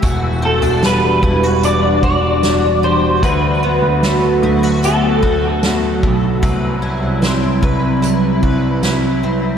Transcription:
Already playing: E3 E4 B4
0.02 E1 E3 G3 D4 F#4, kick, closed hi-hat
0.42 C4 A4
0.62 E1 D4
0.83 G3 B4, snare, closed hi-hat
1.23 E1 E4, kick
1.43 F#4
1.63 D4 D5, closed hi-hat
2.03 E1 F#4 D5, kick
2.43 D4, snare, closed hi-hat
2.83 G3 C5
3.23 D2 D3 F#3 A3 F#4 B4, kick, closed hi-hat
3.63 B3
3.82 D2
4.03 A3, snare, closed hi-hat
4.43 D2 E4
4.63 F#4
4.83 B3 A4, closed hi-hat
5.23 D2 F#4, kick
5.63 B3, snare, closed hi-hat
6.03 B1 A3, kick
6.43 C2 C3 G3 E4 B4, kick, closed hi-hat
6.82 E4
7.03 C2
7.22 C4, snare, closed hi-hat
7.63 C2 B4, kick
8.02 E4, closed hi-hat
8.43 C2 B4, kick
8.83 E4, snare, closed hi-hat
9.23 C4

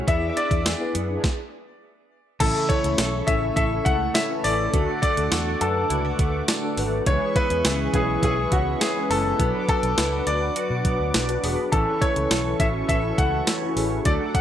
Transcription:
Already playing: E4 G#4
0.06 E2 B3 E4 G#4 D5 E5 D6, kick, closed hi-hat
0.30 E5
0.36 B3 D4 E4 G#4 D5 E5, closed hi-hat
0.51 E2, kick, closed hi-hat
0.65 G#4, snare, closed hi-hat, tambourine
0.79 B3 E4 G#4 B4
0.94 F#2 B3, closed hi-hat
1.10 E3 D4 G#4
1.24 kick, snare
2.40 A1 C#3 E3 A3 C#4 E4 A4 E5 C#6, kick, closed hi-hat, crash
2.69 A3 C#5, kick, closed hi-hat
2.84 C#2 C#4 E4 A4, closed hi-hat
2.98 B1 A4, snare, closed hi-hat, tambourine
3.27 A1 C#4 E4 A4 E5, kick, closed hi-hat
3.56 A1 A4 E5, kick, closed hi-hat
3.85 C#2 A3 F#5, kick, closed hi-hat
4.14 C#4 E5, snare, closed hi-hat, tambourine
4.29 C#4 E4 B4
4.43 A1 A3 C#4 E4 A4 D5, open hi-hat
4.73 D2 D3 A3 D4 F#4 A4 F#5 D6, kick, closed hi-hat
5.02 A3 D5, kick, closed hi-hat
5.17 D2 D4 F#4 A4, closed hi-hat
5.31 E2 F#4, snare, closed hi-hat, tambourine
5.60 F#2 D4 F#4 A4 B4, closed hi-hat
5.90 C#2 E4, closed hi-hat
6.05 F#4
6.19 D2 A3, kick, closed hi-hat
6.48 D4, snare, closed hi-hat, tambourine
6.62 D4 F#4 A4
6.77 G#1 A3 D4 F#4 B4, open hi-hat
7.06 C#2 E3 G#3 B3 C#4 E4 G#4 B4 C#5 E5 C#6, kick, closed hi-hat
7.36 B3 B4, kick, closed hi-hat
7.49 E2 G#3 B3 C#4 E4 B4, closed hi-hat
7.64 C#2 G#4, snare, closed hi-hat, tambourine
7.93 B1 G#3 B3 C#4 E4 G#4 B4, kick, closed hi-hat
8.23 B1 G#4, kick, closed hi-hat
8.52 C#2 B3 F#4, kick, closed hi-hat
8.81 C#4 G#4, snare, closed hi-hat, tambourine
8.95 G#3 B3 C#4 E4 B4
9.09 F#1 G#3 B3 C#4 E4 A4 B4, open hi-hat
9.39 B1 F#3 B3 D4 F#4 B4 F#5 D6, kick, closed hi-hat
9.69 B3 A4, kick, closed hi-hat
9.82 B1 D4 F#4 B4, closed hi-hat
9.98 C#2 E4, snare, closed hi-hat, tambourine
10.12 F#4
10.26 D2 D4 F#4 B4 D5, closed hi-hat
10.56 F#4, closed hi-hat
10.70 B2
10.85 B1 B3, kick, closed hi-hat
10.99 D2
11.14 B1 D4, snare, closed hi-hat, tambourine
11.28 D4 F#4 B4, closed hi-hat
11.43 E1 B3 D4 F#4 G#4, open hi-hat
11.72 A1 E3 C#4 A4 B4 E5 C#6, kick, closed hi-hat
12.01 A3 C#5, kick, closed hi-hat
12.16 C#2 C#4 E4 A4, closed hi-hat
12.31 B1 A4, snare, closed hi-hat, tambourine
12.59 A1 C#4 E4 F#4 E5, kick, closed hi-hat
12.89 A1 A4 E5, kick, closed hi-hat
13.18 C#2 A3 F#5, kick, closed hi-hat
13.47 C#4, snare, closed hi-hat, tambourine
13.61 C#4 E4 F#4
13.75 A1 A3 C#4 E4 G#4, open hi-hat
14.05 D2 F#3 A3 D4 F#4 A4 D5 F#5 D6, kick, closed hi-hat
14.35 A3 F#5, kick, closed hi-hat

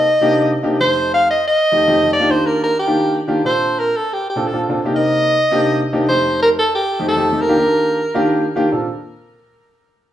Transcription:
Already playing: D#5
0.21 C3 A#3 D4 D#4 G4
0.63 C3 A#3 D4 D#4 G4
0.80 F2 A3 C4 D#4 G4 C5
1.14 F5
1.31 D#5
1.48 D#5
1.72 F2 A3 C4 D#4 G4
1.88 F2 A3 C4 D#4 G4
2.04 F2 A3 C4 D#4 G4
2.13 D5
2.20 D#3 A#3 D4 F4 G4
2.28 D#3 A#3 D4 F4 G4 C5
2.46 A#4
2.64 A#4
2.79 G4
2.87 D#3 A#3 D4 F4 G4
3.27 D#3 A#3 D4 F4 G4
3.44 A#2 C4 D4 F4 A4 C5
3.79 A#4
3.97 A4
4.13 G4
4.30 G4
4.36 A#2 C4 D4 F4 A4
4.47 A4
4.53 A#2 C4 D4 F4 A4
4.69 A#2 C4 D4 F4 A4
4.85 C3 A#3 D4 D#4 G4
4.93 C3 A#3 C4 D#4 A#4 D#5
5.51 C3 A#3 D4 D#4 G4
5.93 C3 A#3 D4 D#4 G4
6.08 F2 A3 C4 D#4 G4 C5
6.42 A#4
6.59 A4
6.75 G4
7.00 F2 A3 C4 D#4 G4
7.08 A4
7.16 F2 A3 C4 D#4 G4
7.32 F2 A3 C4 D#4 G4
7.41 A#4
7.49 D#3 A#3 D4 F4 G4
7.57 D#3 A#3 D4 F4 G4
8.14 D#3 A#3 D4 F4 G4
8.56 D#3 A#3 D4 F4 G4
8.72 A#2 C4 D4 F4 A4

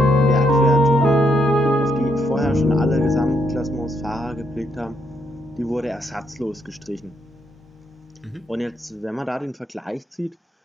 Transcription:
Already playing: C#2 G#3 A#3 F#4 C5 F#5
0.22 A#3
0.49 C#3 A#4
0.75 A#3
1.01 G#3 E4 G#4 E5
1.33 A#3
1.64 C#4
1.98 A#3
2.34 G#3
2.42 G#1
2.53 D#2
2.62 F3
2.69 G#3 A#3
2.83 C4
2.92 D#4
3.01 G#5

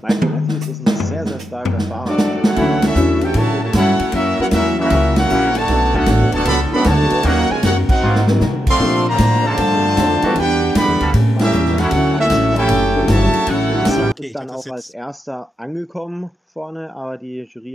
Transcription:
0.09 snare
0.22 high tom
0.48 snare
0.61 hi-hat pedal
0.86 snare
1.00 floor tom
1.25 snare
1.39 hi-hat pedal
1.65 floor tom
1.79 snare
2.05 F#3 A3 C4 D4 F#4 A4 D5, snare
2.18 snare, hi-hat pedal
2.44 A3 C#4 E4 F#4 A4 C#5 F#5, snare
2.56 D2 D3 E3 F#3 A3 C#4 D4 E4 F#4, kick, ride
2.82 A3 C#4 E4 F#4 A4 E5, snare, ride
2.95 E2 D3 E3 F#3 A3 C#4 D4 E4 F#4, hi-hat pedal
3.21 E4 G4 A4 C#5 G5, ride
3.34 A2 C#3 D3 F#3 A3 C#4 E4 F#4 C#5 E5 A5, kick, ride
3.62 C#3 F#3 A3 F#4 C#5 E5 A5
3.73 G2 D3 F#3 A3 C#4 E4 F#4 A4 C#5 F#5, kick, snare, hi-hat pedal, ride
3.99 muted upright bass stroke, ride
4.12 F#2 F#3 A#3 C#4 E4 F#4 A#4 E5, kick, ride
4.39 F#3 A#3 C#4 E4 F#4 A#4 C#5 F#5, muted upright bass stroke
4.51 E2 F#3 A#3 C#4 E4 F#4 A#4 E5, kick, snare, hi-hat pedal, ride
4.78 E3 A#3 C#4 E4 F#4 A#4 E5
4.90 C#2 F#3 C#4 E4, kick, ride
4.94 A#4
5.16 A#3 C#4 E4 F#4 A#4 C#5 F#5, snare, ride
5.29 A#1 E3 F#3 A#3 C#4 E4 A#4, hi-hat pedal
5.55 D3 F#3 A3 F#4 C#5 D5 A5, ride
5.68 B1 F#3 B3 C#4 D4 A4, kick, snare, ride
5.72 C#5
5.94 D3 A3 B3 C#4 D4 F#4 A4 C#5 F#5, kick
6.06 A1 B3 D4 A4 C#5, kick, snare, hi-hat pedal, ride
6.20 F#1
6.32 D1 D3 F#3 A3 B3 C#4 F#4 A4 C#5 D5 A5, ride
6.45 C#2 D3 F#3 B3 D4 A4 D5 F#5 B5, kick, ride
6.50 C#5
6.72 D3 F#3 B3 C#4 D4 A4 B4 D5 F#5 B5, muted upright bass stroke
6.84 D2 D3 F#3 A3 B3 D4 F#4 A4 C#5 D5 A5, kick, snare, hi-hat pedal, ride
7.10 muted upright bass stroke, ride
7.23 D#2 D#3 F#3 A#3 C#4 D#4 F#4 A#4 C#5 F#5, kick, ride
7.50 G#3 F4 A#4 C#5 G#5, muted upright bass stroke
7.63 F#2 D#3 A#3 C#4 D#4 F#4 A#4 C#5 F#5, kick, snare, hi-hat pedal, ride
7.89 C4 D#4 F#4 A#4 C5 F#5, muted upright bass stroke, kick, crash
8.02 G#2 F#3 G#3 A#3 C4 F4 F#4 A#4
8.15 snare
8.27 F#3 A#3 C4 D#4 A#4, snare
8.40 C3 G#3 C4 F#4 A#4, snare, hi-hat pedal
8.67 F3 A3 C4 A4 D5 F5 C6, kick, crash
8.79 A#2 F3 A#3 C4 D4 A4 C5
9.09 D3 F3 A#3 F4 C5 D5 A#5
9.18 A2 A#3 D4 A4 C5, kick, snare, hi-hat pedal, ride
9.45 D3 F3 A3 A#3 C4 F4 A4 C5 D5 A5
9.57 G2 A#3 D4 A4 C5, kick, ride
9.96 F2 A#3 D4 A4 C5, kick, snare, hi-hat pedal, ride
10.22 E3 G3 B3 D4 F#4 A4, muted upright bass stroke, ride
10.35 E2 E3 G3 B3 D4 F#4 G4 B4 F#5 G5, kick, ride
10.74 F#2 D3 E3 G3 B3 D4 F#4 G4 D5 F#5 B5, kick, snare, hi-hat pedal, ride
10.87 E2
11.00 D2 G3 A#3 C#4 A4, ride
11.13 A2 G3 A#3 C#4, kick, ride
11.39 G3 A#3 C#4 E4 G4 A4 A#4 E5, snare, ride
11.52 E2 A2 G3 A#3 C#4, hi-hat pedal
11.65 snare
11.78 D3 F#3 A3 C#4 E4 F#4 A4 C#5 F#5, snare, ride
11.91 D2 D3 F#3 C#4, kick, ride
11.95 E4
12.18 A3 C#4 E4 F#4 A4 E5
12.30 A1 D3 F#3 C#4 E4, kick, snare, hi-hat pedal, ride
12.56 D3 F#3 A3 C#4 E4 G4 A4 C#5 G5, ride
12.69 F#1 D3 F#3 C#4 E4, kick, ride
12.96 D3 F#3 C#4 E4 A4
13.08 G1 C#3 D3 F#3 A3 C#4 E4 F#4 C#5 E5 A5, kick, snare, hi-hat pedal, ride
13.33 ride
13.47 A1 D3 F#3 A3 C#4 E4 F#4 A4 C#5 F#5, kick, ride
13.73 D3 F#3 C#4 D4 E4 A4
13.85 B1 D3 F#3 C#4 E4 G4 A4 C#5 G5, kick, snare, hi-hat pedal, ride
13.99 A1

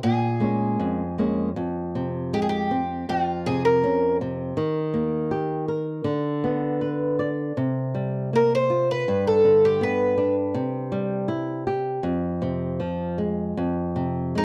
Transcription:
0.03 A#2 G#4
0.40 G#3 A#3 C#4
0.80 F2
1.18 G#3 A#3 C#4
1.56 F2
1.95 C3
2.33 G#3 G4
2.42 G#4
2.49 G4
2.71 C4
3.09 F2 F4
3.46 C3 G#4
3.65 A#4
3.84 C#4
4.21 C3
4.57 D#3
4.94 A#3
5.31 G4
5.68 A#4
6.04 D3
6.44 B3
6.81 B4
7.19 D5
7.57 C3
7.94 G3
8.33 A#3 A#4
8.55 C5
8.70 F4
8.91 B4
9.08 G2
9.27 A4
9.44 D3
9.65 G4
9.81 B3 B4
10.18 D4
10.54 C3
10.92 G3
11.28 E4
11.67 G4
12.03 F2
12.42 C3
12.80 F3
13.18 G#3
13.57 F2
13.96 C3
14.35 G#3 D#4

